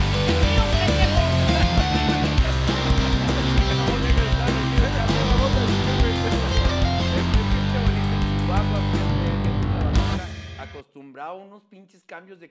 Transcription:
0.00 G1 G2 D3 G3
0.13 G1 G2 D3 G3 B4, crash
0.28 E2 G2 D3 G3, snare, crash
0.42 G2 D3 G3 D5, kick, crash
0.56 G1 G2 D3 G3, kick, crash
0.72 G1 G2 D3 G3 E5, kick, crash
0.86 D2 G2 D3 G3 D5, snare, crash
1.02 F#1 G2 D3 G3 E5, kick, crash
1.16 F1 F2 C3 F3, kick, crash
1.32 F2 C3 F3, crash
1.46 D2 F2 C3 F3 F5, snare, crash
1.62 E2 F2 C3 F3, kick, crash
1.76 D2 D3 A3 D4 F#5, kick, snare
1.91 D2 D3 A3 D4, snare
2.07 D2 D3 A3 D4, snare
2.22 D2 D3 A3 D4, snare
2.38 C2 C3 G3 C4, kick, crash
2.52 open hi-hat
2.67 C2 C3 G3 C4 D4 A#4, snare, open hi-hat
2.83 C3 G3 C4 D4 A#4, open hi-hat
2.90 kick
2.97 C2 C3 G3 C4 D4 A#4, kick, open hi-hat
3.12 C2 A#3 G4, kick, open hi-hat
3.28 C2 C3 G3 A#3 C4 G4, snare, open hi-hat
3.42 C2 C3 G3 A#3 C4 G4, open hi-hat
3.57 C2 C3 G3 C4 G4, kick, open hi-hat
3.72 C2, open hi-hat
3.86 G1 C3 G3 C4, snare, open hi-hat
4.03 C2 C3 G3 C4, open hi-hat
4.10 kick
4.18 C2 C3 G3 C4, kick, open hi-hat
4.32 C2, kick, open hi-hat
4.47 C2 C3 G3 C4, snare, open hi-hat
4.62 C2 C3 G3 C4, open hi-hat
4.78 G1 G2 D3 G3, kick, open hi-hat
4.93 open hi-hat
5.06 G1 G2 D3 G3 D4, snare, open hi-hat
5.10 A#4
5.23 G2 D3 G3 D4 A#4, open hi-hat
5.30 kick
5.37 G1 G2 D3 G3 D4 A#4, kick, open hi-hat
5.53 G1 B3 G4, kick, open hi-hat
5.67 G1 G2 D3 G3 B3 G4, snare, open hi-hat
5.84 G1 G2 D3 G3 B3, open hi-hat
5.88 G4
5.99 F1 F2 C3 F3, kick, open hi-hat
6.04 F4
6.16 F1, open hi-hat
6.31 C2 F2 C3 F3, snare, open hi-hat
6.48 F1 F2 C3 F3 C5, open hi-hat
6.57 kick
6.64 F1 F2 C3 F3, kick, open hi-hat
6.69 D5
6.82 F1 F5, kick, open hi-hat
6.97 F1 F2 C3 F3 C5, snare
7.14 F1 F2 C3 F3, snare
7.31 G1 G2 D3, kick, crash
7.36 G3
7.52 kick, crash
7.69 crash
7.87 kick, crash
8.04 crash
8.22 kick, crash
8.39 crash
8.56 kick, crash
8.75 crash
8.94 snare
9.09 high tom
9.27 high tom
9.44 mid tom
9.63 mid tom
9.81 floor tom
9.94 G1 G2 D3, kick, snare, crash
9.98 G3

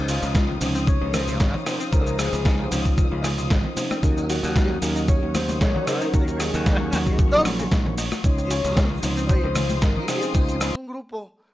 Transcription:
Already playing: C#2 F3 C#4 D#4 C5 F5 D#6
0.08 C#3 F4, open hi-hat, shaker
0.22 C#2 C3, shaker
0.35 C#3, kick, snare, shaker
0.49 D#3
0.60 C#2 C3 F3 C#4 D#4 C5, open hi-hat, shaker
0.75 C4, shaker
0.87 C3 C#5, kick, shaker
1.01 C#2 C#3
1.14 C#3 C5, cross-stick, open hi-hat, high conga, low conga, shaker
1.28 C3, high conga, shaker
1.40 G#1 C#3 C#5, kick, snare, shaker
1.54 D#3, low conga
1.66 C3 F3 C#4 D#4 C5, cross-stick, open hi-hat, shaker
1.80 C4, shaker
1.92 C#2 C3 F3 C#4 D#4 A#4 C5, kick, shaker
2.06 C#3, shaker
2.18 C#3 G#4, cross-stick, open hi-hat, shaker
2.33 C#2 C3, shaker
2.45 C#3, kick, snare, shaker
2.59 D#3
2.71 C#2 C3 F3 C#4 D#4 F4 C5, open hi-hat, shaker
2.85 C4, kick, shaker
2.98 C3, kick, shaker
3.11 C#2 C#3
3.24 C#3, cross-stick, open hi-hat, high conga, shaker
3.38 C3, shaker
3.50 G#1 C#3, kick, snare, shaker
3.64 D#3, low conga
3.76 C3 F3 C#4 D#4 C5, open hi-hat, high conga, shaker
3.91 C4, cross-stick, high conga, shaker
4.02 D#2 C#3 F#3 C#4 D#4 A#4 C#5 F#5, kick, shaker
4.17 D#3, shaker
4.29 D#3 F#4, open hi-hat, shaker
4.43 D#2 C#3, shaker
4.56 D#3, kick, snare, shaker
4.70 F#3
4.81 D#2 C#3 F#3 C#4 D#4 A#4, open hi-hat, shaker
4.96 D#4, shaker
5.08 C#3 C#5, kick, shaker
5.22 D#2 D#3
5.35 D#3 C5, cross-stick, open hi-hat, high conga, low conga, shaker
5.49 C#3, high conga, shaker
5.61 A#1 D#3 C#5, kick, snare, shaker
5.75 F#3, low conga
5.87 C#3 F#3 C#4 D#4 A#4 C5, cross-stick, open hi-hat, shaker
6.01 D#4, shaker
6.13 D#2 C#3 F#3 C#4 D#4 A#4 C#6, kick, shaker
6.28 D#3, shaker
6.40 D#3 G#4, cross-stick, open hi-hat, shaker
6.54 D#2 C#3, shaker
6.66 D#3, kick, snare, shaker
6.80 F#3
6.92 D#2 C#3 F#3 C#4 D#4 F#4 A#4, open hi-hat, high conga, shaker
7.07 D#4, kick, shaker
7.19 C#3, kick, shaker
7.33 A#1 D#3
7.45 C#4, cross-stick, open hi-hat, high conga, shaker
7.59 C#3, shaker
7.71 A#1 C#3, kick, snare, shaker
7.86 C#4, low conga
7.97 D#4, open hi-hat, high conga, shaker
8.12 F#3, cross-stick, high conga, shaker
8.23 C#2 C3 F3 C#4 D#4 C#5 F5 C6 D#6, kick, shaker
8.38 C4, shaker
8.50 C#3 C#5, open hi-hat, shaker
8.64 C#2 C3, shaker
8.77 C#3, kick, snare, shaker
8.91 D#3
9.02 C#2 C3 F3 C#4 D#4 C5, open hi-hat, shaker
9.17 C4, shaker
9.29 C3 C5, kick, shaker
9.43 C#2 C4
9.55 C#3, cross-stick, open hi-hat, high conga, low conga, shaker
9.69 C3, high conga, shaker
9.82 G#1 C#3 A#4, kick, snare, shaker
9.96 D#3, low conga
10.08 C3 F3 C#4 D#4 G#4 C5, cross-stick, open hi-hat, shaker
10.22 C4, shaker
10.34 C#2 C3 F3 C#4 D#4 F4 C5, kick, shaker
10.49 C4, shaker
10.61 C#3, cross-stick, open hi-hat, shaker

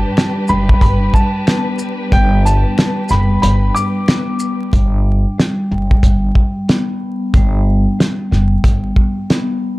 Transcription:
Already playing: G3 D4 G4 B4 A5
0.17 G3, finger snap, snare, closed hi-hat
0.48 F#1 G3 B5, shaker
0.69 kick
0.81 G1 B5, kick, closed hi-hat
1.14 A5, kick, shaker
1.47 B3, finger snap, snare, closed hi-hat
1.79 shaker
2.12 G1 G3 G5, kick, closed hi-hat
2.45 A5, closed hi-hat, shaker
2.78 G3, finger snap, snare, closed hi-hat
3.09 F#1 G3 B5, snare, shaker
3.42 G1 B5, closed hi-hat
3.75 D6, shaker
4.08 B3, finger snap, snare, closed hi-hat
4.40 shaker
4.73 G1 G3, kick, closed hi-hat
5.38 G3, snare, closed hi-hat
5.72 F#1 G3
5.91 kick
6.03 G1, kick, closed hi-hat
6.35 kick
6.69 B3, snare, closed hi-hat
7.34 G1 G3, kick, closed hi-hat
7.99 G3, snare, closed hi-hat
8.31 F#1 G3, snare
8.64 G1, kick, closed hi-hat
8.96 kick
9.30 B3, snare, closed hi-hat

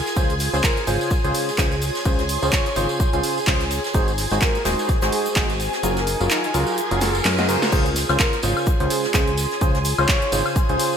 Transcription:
Already playing: F4 G#4 A#4 G#5
0.06 snare, closed hi-hat, tambourine
0.16 C#2 C#3 C#4 F4 G#4 C5, kick, closed hi-hat, tambourine, shaker
0.26 C#5, tambourine
0.30 closed hi-hat
0.39 snare, open hi-hat, shaker
0.54 C#2 C#3 C#4 F4 G#4 C5, closed hi-hat, tambourine
0.63 A#4, kick, snare, clap, closed hi-hat, tambourine, shaker
0.77 closed hi-hat, tambourine
0.87 G#1 C#3 C#4 F4 G#4 C5, open hi-hat, shaker
1.01 tambourine
1.11 kick, closed hi-hat, tambourine, shaker
1.22 C#2 C#3 C#4 F4 G#4 C5 C6, closed hi-hat, tambourine
1.34 G#4, open hi-hat, shaker
1.48 snare, tambourine
1.58 C#2 C#3 C#4 F4 G#4 C5, kick, snare, clap, closed hi-hat, tambourine, shaker
1.72 closed hi-hat, tambourine
1.82 open hi-hat, shaker
1.95 snare, closed hi-hat, tambourine
2.05 C#2 C#3 C#4 F4 G#4 C5, kick, closed hi-hat, tambourine, shaker
2.19 snare, closed hi-hat, tambourine
2.29 open hi-hat, shaker
2.43 C#2 C#3 C#4 F4 G#4 C5 C#5, closed hi-hat, tambourine
2.52 C#5, kick, snare, clap, closed hi-hat, shaker
2.66 closed hi-hat, tambourine
2.76 G#1 C#3 C#4 F4 G#4 C5, open hi-hat, shaker
2.89 tambourine
3.00 kick, closed hi-hat, tambourine, shaker
3.13 C#2 C#3 C#4 F4 G#4 C5, closed hi-hat, tambourine
3.23 open hi-hat, shaker
3.38 tambourine
3.47 C#2 C#3 C#4 F4 G#4 C5, kick, snare, clap, closed hi-hat, open hi-hat, tambourine
3.61 closed hi-hat, tambourine
3.71 open hi-hat, shaker
3.84 snare, closed hi-hat, tambourine
3.94 G#1 G#3 D#4 F#4 G#4 C5, kick, closed hi-hat, tambourine, riser, shaker
4.08 closed hi-hat, tambourine
4.18 snare, open hi-hat, shaker
4.30 G#1 G#3 D#4 F#4 G#4 C5, closed hi-hat, tambourine
4.37 C5
4.42 A#4, kick, snare, clap, closed hi-hat, tambourine, shaker
4.46 G#5
4.55 closed hi-hat, tambourine
4.65 D#1 G#3 D#4 F#4 G#4 C5, snare, open hi-hat, shaker
4.79 tambourine
4.89 kick, closed hi-hat, tambourine, shaker
5.02 G#1 G#3 D#4 F#4 G#4 C5, snare, closed hi-hat, tambourine, shaker
5.12 G#4, open hi-hat
5.26 tambourine, shaker
5.35 G#1 G#3 D#4 F#4 G#4 C5, kick, snare, clap, closed hi-hat, tambourine, shaker
5.50 closed hi-hat, tambourine
5.60 open hi-hat, shaker
5.73 snare, closed hi-hat, tambourine
5.83 F#1 F#3 F4 F#4 G#4 A#4, closed hi-hat, tambourine, shaker
5.97 A#4, snare, closed hi-hat, tambourine
6.07 open hi-hat, shaker
6.20 F#1 F#3 F4 F#4 G#4 A#4, closed hi-hat, tambourine
6.31 D#4, snare, clap, closed hi-hat, tambourine, shaker
6.44 D#4, closed hi-hat, tambourine
6.54 C#2 F#3 F4 F#4 G#4 A#4, open hi-hat, shaker
6.67 closed hi-hat, tambourine
6.78 closed hi-hat, tambourine, shaker
6.91 F#1 F#3 F4 F#4 G#4 A#4, closed hi-hat, tambourine
7.01 F#3 F4 F#4 G#4 A#4, snare, open hi-hat, shaker
7.15 tambourine
7.25 F#2, snare, clap, closed hi-hat, open hi-hat, tambourine
7.38 F#3 F4 F#4 G#4 D#5, snare, closed hi-hat, tambourine
7.49 C#3 F4 F#4 G#4 A#4, open hi-hat, shaker
7.62 snare, closed hi-hat, tambourine
7.72 C#2 C#3 C#4 F4 G#4 C5 G#5, kick, closed hi-hat, crash, tambourine, shaker
7.86 closed hi-hat
7.91 C#5 C6
7.96 snare, open hi-hat, tambourine, shaker
8.09 C#2 C#3 C#4 F4 G#4 C5, closed hi-hat, tambourine, high woodblock
8.19 A#4, kick, snare, clap, closed hi-hat, tambourine, shaker
8.33 closed hi-hat
8.43 G#1 C#3 C#4 F4 G#4 C5, open hi-hat, tambourine, shaker
8.57 tambourine, high woodblock
8.66 kick, closed hi-hat, tambourine, shaker
8.80 C#2 C#3 C#4 F4 G#4 C5, closed hi-hat
8.90 G#4, open hi-hat, tambourine, shaker
9.04 snare, tambourine
9.14 C#2 C#3 C#4 F4 G#4 C5, kick, snare, clap, closed hi-hat, tambourine, shaker
9.28 closed hi-hat
9.37 open hi-hat, tambourine, shaker
9.51 snare, closed hi-hat, tambourine
9.61 C#2 C#3 C#4 F4 G#4 C5, kick, closed hi-hat, tambourine, shaker
9.74 snare, closed hi-hat
9.85 open hi-hat, tambourine, shaker
9.98 C#2 C#3 C#4 F4 G#4 C5 C#5, tambourine, high woodblock
10.09 C#5, kick, snare, clap, closed hi-hat, shaker
10.22 closed hi-hat
10.32 G#1 C#3 C#4 F4 G#4 C5, open hi-hat, tambourine, shaker
10.46 tambourine, high woodblock
10.56 kick, closed hi-hat, tambourine, shaker
10.69 C#2 C#3 C#4 F4 G#4 C5, closed hi-hat
10.79 open hi-hat, tambourine, shaker
10.93 tambourine

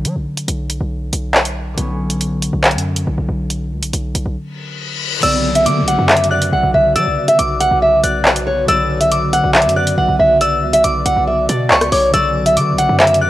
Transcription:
Already playing: D3 F#3 B3 C#4
0.05 F#3, closed hi-hat
0.16 B1
0.37 closed hi-hat
0.48 B1, closed hi-hat
0.70 closed hi-hat
0.81 B1
1.13 B1, closed hi-hat
1.34 clap
1.45 closed hi-hat
1.74 B1 D3 F#3, closed hi-hat
1.78 B3 C#4
2.10 closed hi-hat
2.21 closed hi-hat
2.42 closed hi-hat
2.53 B1
2.64 clap, closed hi-hat
2.71 F#2, closed hi-hat
2.78 closed hi-hat
2.96 closed hi-hat
3.07 B1
3.18 B1
3.29 B1
3.50 closed hi-hat
3.72 C#2
3.83 B1, closed hi-hat
3.93 B1, closed hi-hat
4.15 B1, closed hi-hat
4.26 B1
4.37 reverse cymbal
5.19 B1 D3 F#3 B3 F#4 B4 D5 E6, closed hi-hat, crash, downlifter
5.24 C#3 B3
5.55 E5, closed hi-hat
5.66 D3 D6, closed hi-hat
5.82 B1
5.88 F#5, closed hi-hat
5.99 F#2
6.09 E5, clap, closed hi-hat
6.17 closed hi-hat
6.24 closed hi-hat
6.31 D5 F#6
6.42 closed hi-hat
6.52 B1 F#5
6.63 B1
6.74 B1 E5
6.96 F#3 D5 E6, closed hi-hat
7.06 B1
7.28 E5, closed hi-hat
7.39 B1 D6, closed hi-hat
7.60 F#5, closed hi-hat
7.71 B1
7.82 E5
8.04 B1 D5 F#6, closed hi-hat
8.25 clap
8.36 closed hi-hat
8.47 C#5
8.65 B1 D3 F#3 D5 E6, closed hi-hat
8.69 C#3 B3
9.01 E5, closed hi-hat
9.12 D6, closed hi-hat
9.33 F#5, closed hi-hat
9.44 B1
9.55 E5, clap, closed hi-hat
9.62 F#2, closed hi-hat
9.69 closed hi-hat
9.76 D5 F#6
9.87 closed hi-hat
9.98 B1 F#5
10.09 B1
10.19 B1 E5
10.41 D5 E6, closed hi-hat
10.63 C#2
10.73 B1 E5, closed hi-hat
10.84 B1 D6, closed hi-hat
11.06 B1 F#5, closed hi-hat
11.17 B1
11.27 E5
11.49 B2 D5, closed hi-hat
11.70 C#2 C#6, clap
11.81 cross-stick, closed hi-hat
11.92 B1 C#5 D6, open hi-hat
12.10 B1 D3 F#3 F#4 B4 D5 E6, closed hi-hat
12.14 C#3 B3
12.46 E5, closed hi-hat
12.57 D3 D6, closed hi-hat
12.73 B1
12.78 F#5, closed hi-hat
12.89 F#2
13.00 E5, clap, closed hi-hat
13.07 closed hi-hat
13.14 closed hi-hat
13.21 D5 F#6

